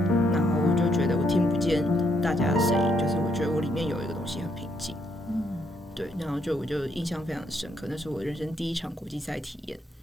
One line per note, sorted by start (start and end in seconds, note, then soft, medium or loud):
0.00 2.38 G2 medium
0.00 0.62 F3 medium
0.00 1.19 G5 medium
0.09 2.52 A#3 medium
0.64 1.87 F3 medium
1.24 2.52 D4 soft
1.88 2.54 F3 soft
2.39 6.73 G2 soft
2.47 6.81 D3 soft
2.54 6.88 A#3 soft
2.54 6.90 A#5 medium
2.60 6.94 F4 soft
2.67 7.01 D5 soft
2.74 7.08 G5 medium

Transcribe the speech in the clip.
然后我就觉得我听不见。大家的声音，就是我觉得我里面有一个东西很平静，嗯，对，然后就我就印象非常的深刻，那是我人生第一场国际赛体验，